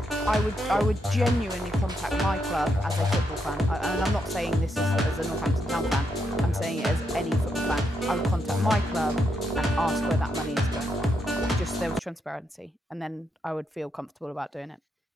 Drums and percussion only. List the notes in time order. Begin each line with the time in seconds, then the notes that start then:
0.03 shaker
0.11 open hi-hat, shaker
0.26 snare, shaker
0.34 kick, snare, clap, tambourine, shaker
0.49 shaker
0.58 open hi-hat, tambourine, shaker
0.72 shaker
0.81 kick, tambourine, shaker
0.96 shaker
1.04 open hi-hat, tambourine, shaker
1.19 shaker
1.27 kick, snare, clap, tambourine, shaker
1.42 shaker
1.50 snare, open hi-hat, tambourine, shaker
1.65 shaker
1.73 kick, tambourine, shaker
1.89 snare, tambourine, shaker
1.97 open hi-hat, shaker
2.11 tambourine, shaker
2.20 kick, snare, clap, tambourine, shaker
2.35 shaker
2.43 open hi-hat, tambourine, shaker
2.58 shaker
2.66 kick, tambourine, shaker
2.81 closed hi-hat, shaker
2.90 snare, open hi-hat, tambourine, shaker
2.97 snare, tambourine
3.04 snare, tambourine, shaker
3.09 snare, tambourine
3.13 kick, snare, clap, shaker
3.28 shaker
3.36 open hi-hat, tambourine, shaker
3.51 shaker
3.60 kick, tambourine, shaker
3.75 shaker
3.83 open hi-hat, shaker
3.97 snare, shaker
4.06 kick, snare, clap, tambourine, shaker
4.21 shaker
4.30 open hi-hat, tambourine, shaker
4.44 shaker
4.53 kick, tambourine, shaker
4.68 shaker
4.76 open hi-hat, tambourine, shaker
4.91 shaker
4.99 kick, snare, clap, tambourine, shaker
5.14 shaker
5.23 open hi-hat, tambourine, shaker
5.37 closed hi-hat, shaker
5.45 kick, tambourine, shaker
5.61 shaker
5.69 open hi-hat, tambourine, shaker
5.84 shaker
5.92 kick, snare, clap, tambourine, shaker
6.07 shaker
6.16 open hi-hat, tambourine, shaker
6.31 shaker
6.39 kick, tambourine, shaker
6.53 closed hi-hat, shaker
6.62 snare, open hi-hat, tambourine, shaker
6.77 snare, shaker
6.85 kick, snare, clap, tambourine, shaker
7.00 shaker
7.08 open hi-hat, tambourine, shaker
7.24 shaker
7.32 kick, tambourine, shaker
7.47 shaker
7.55 open hi-hat, shaker
7.69 snare, shaker
7.78 kick, snare, clap, tambourine, shaker
7.93 shaker
8.01 open hi-hat, tambourine, shaker
8.17 shaker
8.25 kick, tambourine, shaker
8.40 shaker
8.48 open hi-hat, tambourine, shaker
8.63 shaker
8.71 kick, snare, clap, tambourine, shaker
8.86 shaker
8.95 open hi-hat, tambourine, shaker
9.09 closed hi-hat, shaker
9.18 kick, tambourine, shaker
9.33 shaker
9.41 open hi-hat, tambourine, shaker
9.56 shaker
9.64 kick, snare, clap, tambourine, shaker
9.79 shaker
9.87 open hi-hat, tambourine, shaker
10.03 shaker
10.11 kick, tambourine, shaker
10.25 closed hi-hat, shaker
10.34 snare, open hi-hat, tambourine, shaker
10.49 shaker
10.57 kick, clap, shaker
10.72 snare, tambourine, shaker
10.81 open hi-hat, shaker
10.95 tambourine, shaker
11.03 kick, tambourine, shaker
11.19 shaker
11.27 open hi-hat, shaker
11.42 snare, shaker
11.50 kick, snare, clap, tambourine, shaker
11.65 shaker
11.74 open hi-hat, tambourine, shaker
11.89 shaker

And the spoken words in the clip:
I would I would genuinely contact my club as a football fan, I- and I'm not saying this is as a Northampton Town fan. I'm saying it as any football fan. I would contact my club and ask where that money is going, just so there was transparency, and then I would feel comfortable about doing it.